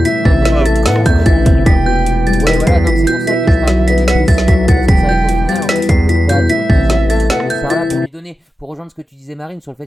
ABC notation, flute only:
X:1
M:4/4
L:1/8
Q:1/4=149
K:Em
V:1 name="Flute"
e4 f e3 | g4 z4 | e4 f e2 f | g4 z4 |
e4 f e3 |]